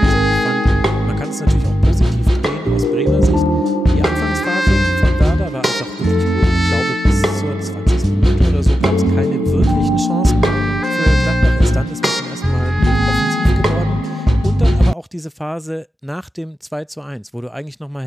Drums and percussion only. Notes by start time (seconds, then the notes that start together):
0.03 kick, closed hi-hat
0.26 closed hi-hat
0.45 closed hi-hat
0.66 kick, cross-stick, closed hi-hat
0.84 cross-stick, closed hi-hat
1.24 closed hi-hat
1.47 kick, cross-stick, closed hi-hat
1.64 closed hi-hat
1.83 kick
2.01 kick
2.05 closed hi-hat
2.27 kick, closed hi-hat
2.43 cross-stick, closed hi-hat
2.84 closed hi-hat
3.06 closed hi-hat
3.23 kick, closed hi-hat
3.66 closed hi-hat
3.86 kick, cross-stick, closed hi-hat
4.04 cross-stick, closed hi-hat
4.26 closed hi-hat
4.44 closed hi-hat
4.67 kick, cross-stick, closed hi-hat
4.84 closed hi-hat
5.03 kick, closed hi-hat
5.21 kick
5.25 closed hi-hat
5.47 closed hi-hat
5.63 cross-stick, closed hi-hat
6.04 closed hi-hat
6.26 closed hi-hat
6.43 kick, closed hi-hat
6.85 closed hi-hat
7.05 kick, cross-stick, closed hi-hat
7.24 cross-stick, closed hi-hat
7.46 closed hi-hat
7.64 closed hi-hat
7.86 kick, closed hi-hat
8.04 closed hi-hat
8.23 kick, closed hi-hat
8.40 kick
8.45 closed hi-hat
8.66 kick, closed hi-hat
8.83 cross-stick, closed hi-hat
9.06 closed hi-hat
9.23 closed hi-hat
9.45 closed hi-hat
9.62 kick, closed hi-hat
9.85 closed hi-hat
10.05 closed hi-hat
10.25 kick, cross-stick, closed hi-hat
10.43 cross-stick, closed hi-hat
10.83 closed hi-hat
11.06 kick, cross-stick, closed hi-hat
11.24 closed hi-hat
11.43 kick, closed hi-hat
11.60 kick
11.65 closed hi-hat
11.87 closed hi-hat
12.03 cross-stick, closed hi-hat
12.44 open hi-hat
12.66 closed hi-hat
12.83 kick, closed hi-hat
13.05 closed hi-hat
13.25 closed hi-hat
13.45 kick, cross-stick, closed hi-hat
13.64 cross-stick, closed hi-hat
14.04 closed hi-hat
14.27 kick, cross-stick, closed hi-hat
14.44 closed hi-hat
14.63 kick, closed hi-hat
14.81 kick
14.85 closed hi-hat